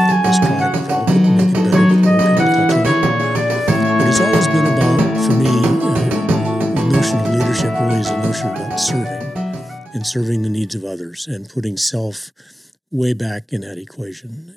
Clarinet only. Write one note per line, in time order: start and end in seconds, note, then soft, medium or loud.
0.00 0.13 A5 loud
0.11 0.60 G#5 loud
0.61 0.75 F#5 medium
1.75 1.89 C#5 medium
2.06 2.36 D#5 loud
2.39 2.69 F#5 loud
2.71 2.85 E5 medium
2.85 3.38 C#5 medium
3.36 3.70 D5 medium
3.69 5.64 C#5 loud
6.93 7.08 C#5 medium
7.26 7.87 E5 medium
7.89 7.97 F#5 medium
8.05 8.56 E5 medium
8.54 8.87 G#5 medium
8.87 9.03 F#5 medium
9.04 9.34 D5 medium
9.35 9.71 E5 medium
9.70 9.85 F#5 medium
9.85 10.00 G#5 medium
10.01 11.12 A5 medium